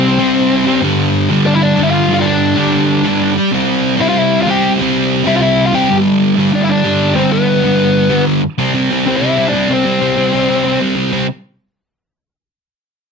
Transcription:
Already playing: distorted electric guitar C3 G3 C4, lead electric guitar C4 C5
0.19 distorted electric guitar C3 G3 C4
0.66 distorted electric guitar C3 G3 C4
0.81 distorted electric guitar G2 D3 G3
1.28 distorted electric guitar G2 D3 G3
1.46 lead electric guitar D4 D5
1.54 lead electric guitar E4 E5
1.63 lead electric guitar D4 D5
1.76 distorted electric guitar G2 D3 G3
1.83 lead electric guitar E4 E5
1.90 lead electric guitar F4 F5
2.08 distorted electric guitar G2 D3 G3
2.14 lead electric guitar F5
2.18 lead electric guitar F4 D5
2.25 lead electric guitar D4
2.56 distorted electric guitar G2 D3 G3
3.04 distorted electric guitar G2 D3 G3
3.52 distorted electric guitar C3 G3 C4
3.97 distorted electric guitar G3 C4, lead electric guitar E4
4.01 distorted electric guitar C3, lead electric guitar E5
4.08 lead electric guitar F4 F5
4.17 lead electric guitar E4 E5
4.41 lead electric guitar F4 F5
4.46 distorted electric guitar C3 G3 C4, lead electric guitar G4
4.50 lead electric guitar G5
4.78 distorted electric guitar C3 G3 C4
5.24 distorted electric guitar C3 G3 C4, lead electric guitar E4
5.28 lead electric guitar E5
5.35 lead electric guitar F4 F5
5.42 lead electric guitar E4 E5
5.66 lead electric guitar F4 F5
5.73 distorted electric guitar C3 G3 C4, lead electric guitar G4 G5
5.89 distorted electric guitar G2 D3 G3
6.36 distorted electric guitar G2 D3 G3
6.53 lead electric guitar D4 D5
6.61 lead electric guitar E4 E5
6.69 lead electric guitar D4 D5
6.84 distorted electric guitar G2 D3 G3
7.15 distorted electric guitar G2 D3 G3, lead electric guitar C4 C5
7.32 lead electric guitar B3 B4
7.63 distorted electric guitar G2 D3 G3
8.10 distorted electric guitar G2 D3 G3
8.58 distorted electric guitar C3 G3 C4
8.74 distorted electric guitar C3 G3 C4
8.91 distorted electric guitar C3 G3 C4
9.06 distorted electric guitar C3 G3 C4, lead electric guitar C4 C5
9.16 lead electric guitar E4 E5
9.22 distorted electric guitar C3 G3 C4
9.37 distorted electric guitar C3 G3 C4
9.48 lead electric guitar D4 D5
9.53 distorted electric guitar C3 G3 C4
9.69 distorted electric guitar C3 G3 C4, lead electric guitar C4 C5
9.84 distorted electric guitar C3 G3 C4
10.01 distorted electric guitar C3 G3 C4
10.16 distorted electric guitar C3 G3 C4
10.33 distorted electric guitar C3 G3 C4
10.49 distorted electric guitar C3 G3 C4
10.64 distorted electric guitar C3 G3 C4
10.80 distorted electric guitar C3 G3 C4
10.96 distorted electric guitar C3 G3 C4
11.12 distorted electric guitar C3 G3 C4

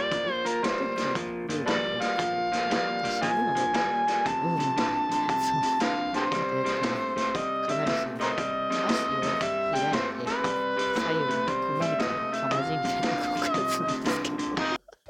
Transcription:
Already playing: harmonica D5
0.11 upright bass A#1, clean electric guitar A#2 F3, kick, closed hi-hat
0.32 harmonica C5
0.45 upright bass D#2, clean electric guitar A#2 F3, harmonica A#4, closed hi-hat
0.63 upright bass D2, clean electric guitar A#2 G3, harmonica C5, snare, closed hi-hat
0.96 upright bass D2, clean electric guitar A#2 G3, snare, closed hi-hat
1.15 upright bass F2, clean electric guitar A#2 F3, kick, closed hi-hat
1.49 upright bass G2, clean electric guitar A#2 F3, closed hi-hat
1.66 upright bass F2, clean electric guitar A#2 G3, harmonica A4 B4 D5, snare, closed hi-hat
2.00 upright bass D2, clean electric guitar A#2 G3, harmonica F5, snare, closed hi-hat
2.17 upright bass A#1, clean electric guitar A#2 F3, kick, closed hi-hat
2.52 clean electric guitar A#2 F3, snare, closed hi-hat
2.70 upright bass F2, clean electric guitar A#2 G3, snare, closed hi-hat
3.03 upright bass G2, clean electric guitar A#2 G3, closed hi-hat
3.21 clean electric guitar A#2 F3, upright bass A#2, harmonica D#5 F5 G#5, kick, closed hi-hat
3.55 upright bass G2, clean electric guitar A#2 F3, closed hi-hat
3.73 upright bass D#2, clean electric guitar A#2 G3, snare, closed hi-hat
4.07 clean electric guitar A#2 G3, snare, closed hi-hat
4.24 upright bass F1, clean electric guitar F2 C3, harmonica A5, kick, closed hi-hat
4.57 upright bass A#1, clean electric guitar F2 C3, closed hi-hat
4.76 upright bass A1, clean electric guitar F2 D3, snare, closed hi-hat
5.09 upright bass A1, clean electric guitar F2 D3, closed hi-hat
5.28 upright bass C2, clean electric guitar F2 C3, harmonica A5, kick, closed hi-hat
5.61 upright bass D2, clean electric guitar F2 C3, closed hi-hat
5.79 upright bass C2, clean electric guitar F2 D3, harmonica F5, snare, closed hi-hat
6.12 upright bass A1, clean electric guitar F2 D3, harmonica G4 A4 C5, snare, closed hi-hat
6.31 upright bass C2, clean electric guitar C3 G3, kick, snare, closed hi-hat
6.64 clean electric guitar C3 G3, snare, closed hi-hat
6.81 upright bass G2, clean electric guitar C3 A3, snare, closed hi-hat
7.16 upright bass A2, clean electric guitar C3 A3, snare, closed hi-hat
7.34 clean electric guitar C3 G3, upright bass C3, harmonica D#5, kick, closed hi-hat
7.68 upright bass A2, clean electric guitar C3 G3, harmonica E5, closed hi-hat
7.85 upright bass C3, clean electric guitar C3 A3, harmonica E5, snare, closed hi-hat
8.19 clean electric guitar C3 A3, harmonica A#4 C5 D#5, snare, closed hi-hat
8.37 upright bass C2, clean electric guitar C3 G3, kick, closed hi-hat
8.70 upright bass F2, clean electric guitar C3 G3, snare, closed hi-hat
8.87 upright bass E2, clean electric guitar C3 A3, snare, closed hi-hat
9.22 upright bass E2, clean electric guitar C3 A3, snare, closed hi-hat
9.40 upright bass G2, clean electric guitar C3 G3, harmonica E5, kick, closed hi-hat
9.74 upright bass A2, clean electric guitar C3 G3, harmonica G5, closed hi-hat
9.92 upright bass G2, clean electric guitar C3 A3, harmonica C5, snare, closed hi-hat
10.25 upright bass E2, clean electric guitar C3 A3, harmonica B4, snare, closed hi-hat
10.43 upright bass C2, clean electric guitar C3 G3, kick, closed hi-hat
10.77 clean electric guitar C3 G3, closed hi-hat
10.95 upright bass G2, clean electric guitar C3 A3, snare, closed hi-hat
11.28 upright bass A2, clean electric guitar C3 A3, closed hi-hat
11.47 clean electric guitar C3 G3, upright bass C3, harmonica C5, kick, closed hi-hat
11.80 upright bass A2, clean electric guitar C3 G3, harmonica E5, closed hi-hat
11.98 upright bass C3, clean electric guitar C3 A3, harmonica D#5, snare, closed hi-hat
12.32 clean electric guitar C3 A3, harmonica E5, closed hi-hat
12.50 upright bass F1, clean electric guitar F2 C3, harmonica F5, kick, closed hi-hat
12.84 upright bass A#1, clean electric guitar F2 C3, closed hi-hat
13.01 upright bass A1, clean electric guitar F2 D3, snare, closed hi-hat
13.35 upright bass A1, clean electric guitar F2 D3, closed hi-hat
13.52 upright bass C2, clean electric guitar F2 C3, harmonica D#5, kick, closed hi-hat
13.87 upright bass D2, clean electric guitar F2 C3, closed hi-hat
14.04 upright bass C2, clean electric guitar F2 D3, snare, closed hi-hat
14.38 upright bass A1, clean electric guitar F2 D3, closed hi-hat
14.56 upright bass F1, clean electric guitar F2 C3, harmonica D#4, kick, snare, crash

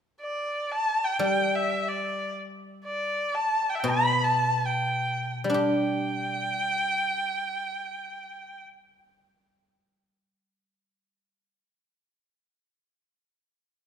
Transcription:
0.21 erhu D5
0.72 erhu A5
1.04 erhu G5
1.19 guzheng G3, erhu G5
1.55 erhu E5
1.88 erhu D5
2.85 erhu D5
3.34 erhu A5
3.70 erhu G5
3.75 erhu E5
3.80 erhu G5
3.84 guzheng B2
3.89 erhu B5
4.24 erhu A5
4.66 erhu G5
5.44 guzheng G3
5.50 guzheng D4
5.54 guzheng G4, erhu G5

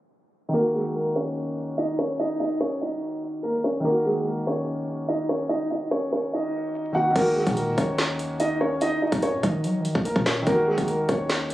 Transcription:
0.49 felt piano D#3
0.53 felt piano A#3, grand piano A#3 A#4
0.58 felt piano F#4
0.74 grand piano G#3 G#4
0.96 grand piano A#3 A#4
1.16 grand piano C#4 C#5
1.78 grand piano D#4 D#5
1.99 grand piano C#4 C#5
2.19 grand piano D#4 D#5
2.40 grand piano D#4 D#5
2.61 grand piano C#4 C#5
2.81 grand piano D#4 D#5
3.43 grand piano A#3 A#4
3.64 grand piano C#4 C#5
3.80 felt piano D#3
3.84 felt piano A#3, grand piano A#3 A#4
3.90 felt piano F#4
4.06 grand piano G#3 G#4
4.26 grand piano A#3 A#4
4.47 grand piano C#4 C#5
5.08 grand piano D#4 D#5
5.29 grand piano C#4 C#5
5.49 grand piano D#4 D#5
5.71 grand piano D#4 D#5
5.91 grand piano C#4 C#5
6.12 grand piano C#4 C#5
6.33 grand piano D#4 D#5
6.93 felt piano D#3 A#3, grand piano F#4 F#5
6.97 felt piano F#4
7.11 felt piano D#3
7.15 808-style bass D#2, felt piano A#3, grand piano A#3 A#4, kick, closed hi-hat, crash
7.20 felt piano F#4
7.36 grand piano G#3 G#4
7.47 808-style bass A#2, kick, closed hi-hat
7.57 grand piano A#3 A#4, closed hi-hat
7.78 808-style bass D#2, grand piano C#4 C#5, kick, closed hi-hat
7.98 snare, clap, closed hi-hat
8.19 closed hi-hat
8.40 grand piano D#4 D#5, closed hi-hat
8.61 grand piano C#4 C#5
8.81 grand piano D#4 D#5, closed hi-hat
9.02 grand piano D#4 D#5
9.12 808-style bass D#2, kick, closed hi-hat
9.22 grand piano C#4 C#5, closed hi-hat
9.33 808-style bass A#2
9.43 808-style bass D#3, grand piano D#4 D#5, kick, closed hi-hat
9.64 808-style bass F#3, closed hi-hat
9.80 808-style bass D#3
9.85 closed hi-hat
9.95 808-style bass D#2, kick
10.05 grand piano A#3 A#4, closed hi-hat
10.16 808-style bass A#2, kick
10.26 grand piano C#4 C#5, snare, clap
10.42 felt piano D#3
10.46 808-style bass D#2, felt piano A#3, grand piano A#3 A#4, kick, closed hi-hat
10.52 felt piano F#4
10.67 grand piano G#3 G#4
10.78 808-style bass D#2, kick, closed hi-hat
10.88 grand piano A#3 A#4, closed hi-hat
11.09 808-style bass D#2, grand piano C#4 C#5, kick, closed hi-hat
11.29 snare, clap, closed hi-hat

